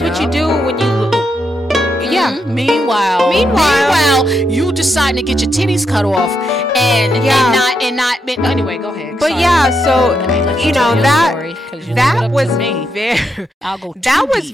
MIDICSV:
0, 0, Header, 1, 5, 480
1, 0, Start_track
1, 0, Tempo, 631579
1, 607, Time_signature, 4, 2, 24, 8
1, 9974, End_track
2, 0, Start_track
2, 0, Title_t, "Hollow-body jazz guitar"
2, 0, Program_c, 0, 26
2, 0, Note_on_c, 0, 68, 77
2, 345, Note_off_c, 0, 68, 0
2, 613, Note_on_c, 0, 67, 84
2, 852, Note_off_c, 0, 67, 0
2, 855, Note_on_c, 0, 70, 97
2, 1291, Note_off_c, 0, 70, 0
2, 1295, Note_on_c, 0, 74, 75
2, 1324, Note_off_c, 0, 74, 0
2, 1327, Note_on_c, 0, 73, 111
2, 2017, Note_off_c, 0, 73, 0
2, 2039, Note_on_c, 0, 70, 99
2, 2424, Note_off_c, 0, 70, 0
2, 2427, Note_on_c, 0, 72, 82
2, 3117, Note_off_c, 0, 72, 0
2, 9974, End_track
3, 0, Start_track
3, 0, Title_t, "Vibraphone"
3, 0, Program_c, 1, 11
3, 3012, Note_on_c, 1, 69, 107
3, 3200, Note_off_c, 1, 69, 0
3, 3209, Note_on_c, 1, 69, 71
3, 3250, Note_off_c, 1, 69, 0
3, 3258, Note_on_c, 1, 67, 84
3, 3494, Note_on_c, 1, 66, 90
3, 3500, Note_off_c, 1, 67, 0
3, 3973, Note_on_c, 1, 62, 72
3, 3985, Note_off_c, 1, 66, 0
3, 4420, Note_off_c, 1, 62, 0
3, 9974, End_track
4, 0, Start_track
4, 0, Title_t, "Upright piano"
4, 0, Program_c, 2, 0
4, 0, Note_on_c, 2, 56, 66
4, 0, Note_on_c, 2, 62, 63
4, 0, Note_on_c, 2, 64, 60
4, 0, Note_on_c, 2, 65, 62
4, 0, Note_on_c, 2, 71, 66
4, 362, Note_off_c, 2, 64, 0
4, 369, Note_on_c, 2, 69, 79
4, 372, Note_on_c, 2, 61, 63
4, 374, Note_on_c, 2, 64, 68
4, 374, Note_on_c, 2, 67, 67
4, 377, Note_on_c, 2, 70, 76
4, 565, Note_off_c, 2, 56, 0
4, 567, Note_off_c, 2, 62, 0
4, 569, Note_off_c, 2, 65, 0
4, 570, Note_off_c, 2, 71, 0
4, 664, Note_off_c, 2, 69, 0
4, 666, Note_off_c, 2, 61, 0
4, 667, Note_off_c, 2, 64, 0
4, 667, Note_off_c, 2, 67, 0
4, 668, Note_off_c, 2, 70, 0
4, 1329, Note_on_c, 2, 57, 70
4, 1332, Note_on_c, 2, 61, 68
4, 1334, Note_on_c, 2, 64, 68
4, 1336, Note_on_c, 2, 67, 66
4, 1337, Note_on_c, 2, 70, 80
4, 1681, Note_off_c, 2, 57, 0
4, 1682, Note_off_c, 2, 61, 0
4, 1683, Note_off_c, 2, 64, 0
4, 1684, Note_off_c, 2, 67, 0
4, 1685, Note_off_c, 2, 70, 0
4, 2048, Note_on_c, 2, 57, 67
4, 2048, Note_on_c, 2, 61, 61
4, 2050, Note_on_c, 2, 64, 67
4, 2053, Note_on_c, 2, 67, 61
4, 2055, Note_on_c, 2, 70, 74
4, 2228, Note_off_c, 2, 57, 0
4, 2228, Note_off_c, 2, 61, 0
4, 2229, Note_off_c, 2, 64, 0
4, 2231, Note_off_c, 2, 67, 0
4, 2232, Note_off_c, 2, 70, 0
4, 2526, Note_on_c, 2, 54, 60
4, 2529, Note_on_c, 2, 47, 58
4, 2532, Note_on_c, 2, 64, 50
4, 2534, Note_on_c, 2, 69, 55
4, 2537, Note_on_c, 2, 74, 64
4, 3207, Note_off_c, 2, 54, 0
4, 3208, Note_off_c, 2, 47, 0
4, 3210, Note_off_c, 2, 64, 0
4, 3211, Note_off_c, 2, 69, 0
4, 3212, Note_off_c, 2, 74, 0
4, 4683, Note_on_c, 2, 57, 59
4, 4687, Note_on_c, 2, 59, 50
4, 4688, Note_on_c, 2, 69, 96
4, 4692, Note_on_c, 2, 66, 62
4, 4928, Note_on_c, 2, 74, 100
4, 4935, Note_off_c, 2, 69, 0
4, 5020, Note_off_c, 2, 57, 0
4, 5022, Note_off_c, 2, 59, 0
4, 5025, Note_off_c, 2, 66, 0
4, 5085, Note_on_c, 2, 73, 89
4, 5093, Note_off_c, 2, 74, 0
4, 5235, Note_off_c, 2, 73, 0
4, 5245, Note_on_c, 2, 71, 94
4, 5402, Note_on_c, 2, 57, 55
4, 5404, Note_on_c, 2, 59, 46
4, 5405, Note_on_c, 2, 69, 92
4, 5406, Note_on_c, 2, 66, 53
4, 5411, Note_off_c, 2, 71, 0
4, 5567, Note_on_c, 2, 67, 78
4, 5571, Note_off_c, 2, 69, 0
4, 5620, Note_off_c, 2, 57, 0
4, 5621, Note_off_c, 2, 59, 0
4, 5622, Note_off_c, 2, 66, 0
4, 5731, Note_on_c, 2, 66, 79
4, 5732, Note_off_c, 2, 67, 0
4, 5878, Note_off_c, 2, 66, 0
4, 5897, Note_on_c, 2, 69, 78
4, 5950, Note_off_c, 2, 69, 0
4, 6360, Note_on_c, 2, 56, 54
4, 6368, Note_on_c, 2, 57, 52
4, 6371, Note_on_c, 2, 64, 62
4, 7053, Note_off_c, 2, 56, 0
4, 7057, Note_off_c, 2, 57, 0
4, 7059, Note_off_c, 2, 64, 0
4, 7328, Note_on_c, 2, 78, 109
4, 7473, Note_off_c, 2, 78, 0
4, 7476, Note_on_c, 2, 76, 99
4, 7563, Note_on_c, 2, 56, 52
4, 7567, Note_on_c, 2, 57, 44
4, 7570, Note_on_c, 2, 64, 57
4, 7574, Note_off_c, 2, 76, 0
4, 7576, Note_on_c, 2, 73, 95
4, 7781, Note_off_c, 2, 56, 0
4, 7783, Note_off_c, 2, 57, 0
4, 7785, Note_off_c, 2, 64, 0
4, 7805, Note_on_c, 2, 53, 60
4, 7810, Note_on_c, 2, 56, 50
4, 7812, Note_on_c, 2, 62, 64
4, 7819, Note_off_c, 2, 73, 0
4, 7820, Note_on_c, 2, 74, 95
4, 7958, Note_off_c, 2, 74, 0
4, 7958, Note_on_c, 2, 71, 86
4, 8011, Note_off_c, 2, 71, 0
4, 8205, Note_on_c, 2, 70, 74
4, 8262, Note_off_c, 2, 53, 0
4, 8264, Note_off_c, 2, 56, 0
4, 8266, Note_off_c, 2, 62, 0
4, 8282, Note_on_c, 2, 55, 53
4, 8288, Note_on_c, 2, 58, 50
4, 8292, Note_on_c, 2, 61, 60
4, 8619, Note_off_c, 2, 55, 0
4, 8622, Note_off_c, 2, 58, 0
4, 8625, Note_off_c, 2, 61, 0
4, 8886, Note_off_c, 2, 70, 0
4, 9479, Note_on_c, 2, 55, 56
4, 9484, Note_on_c, 2, 58, 46
4, 9489, Note_on_c, 2, 61, 63
4, 9699, Note_off_c, 2, 55, 0
4, 9701, Note_off_c, 2, 58, 0
4, 9704, Note_off_c, 2, 61, 0
4, 9974, End_track
5, 0, Start_track
5, 0, Title_t, "Bass clarinet"
5, 0, Program_c, 3, 71
5, 0, Note_on_c, 3, 40, 73
5, 80, Note_off_c, 3, 40, 0
5, 131, Note_on_c, 3, 40, 89
5, 514, Note_off_c, 3, 40, 0
5, 608, Note_on_c, 3, 45, 107
5, 913, Note_off_c, 3, 45, 0
5, 991, Note_on_c, 3, 40, 78
5, 1540, Note_off_c, 3, 40, 0
5, 1710, Note_on_c, 3, 45, 44
5, 1750, Note_off_c, 3, 45, 0
5, 1810, Note_on_c, 3, 45, 79
5, 2001, Note_off_c, 3, 45, 0
5, 2527, Note_on_c, 3, 38, 93
5, 2832, Note_off_c, 3, 38, 0
5, 2911, Note_on_c, 3, 42, 77
5, 3698, Note_off_c, 3, 42, 0
5, 3729, Note_on_c, 3, 38, 77
5, 3921, Note_off_c, 3, 38, 0
5, 3965, Note_on_c, 3, 38, 92
5, 4158, Note_off_c, 3, 38, 0
5, 4206, Note_on_c, 3, 44, 89
5, 4399, Note_off_c, 3, 44, 0
5, 4449, Note_on_c, 3, 43, 102
5, 4641, Note_off_c, 3, 43, 0
5, 5166, Note_on_c, 3, 45, 96
5, 5757, Note_off_c, 3, 45, 0
5, 6364, Note_on_c, 3, 42, 99
5, 6558, Note_off_c, 3, 42, 0
5, 7083, Note_on_c, 3, 40, 89
5, 7676, Note_off_c, 3, 40, 0
5, 7803, Note_on_c, 3, 40, 93
5, 7997, Note_off_c, 3, 40, 0
5, 8051, Note_on_c, 3, 41, 83
5, 8162, Note_off_c, 3, 41, 0
5, 8287, Note_on_c, 3, 45, 111
5, 8479, Note_off_c, 3, 45, 0
5, 9005, Note_on_c, 3, 46, 88
5, 9597, Note_off_c, 3, 46, 0
5, 9974, End_track
0, 0, End_of_file